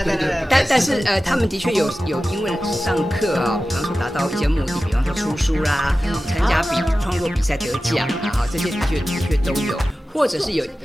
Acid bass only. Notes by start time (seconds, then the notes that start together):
0.53 F2
0.77 F3
0.91 G#3
1.02 F2
1.16 F2
1.26 F3
1.40 F2
1.64 F3
1.75 G#3
1.89 F2
1.99 F2
2.13 F3
2.24 F2
2.48 F3
2.62 G#3
2.73 F2
2.86 F2
2.97 F3
3.11 F2
3.35 F3
3.46 G#3
3.59 F2
3.70 F2
3.84 F3
3.94 F2
4.19 F3
4.33 G#3
4.43 F2
4.57 F2
4.68 F3
4.81 F2
5.06 F3
5.17 G#3
5.30 F2
5.41 F2
5.55 F3
5.65 F2
5.90 F3
6.03 G#3
6.14 F2
6.28 F2
6.38 F3
6.52 F2
6.77 F3
6.87 G#3
7.01 F2
7.12 F2
7.25 F3
7.36 F2
7.60 G#3
7.74 A#2
7.85 A#2
7.98 C3
8.09 F3
8.23 G#3
8.33 F2
8.58 F3
8.72 G#3
8.82 F2
8.96 F2
9.07 F3
9.20 F2
9.45 F3
9.55 G#3
9.69 F2
9.80 F2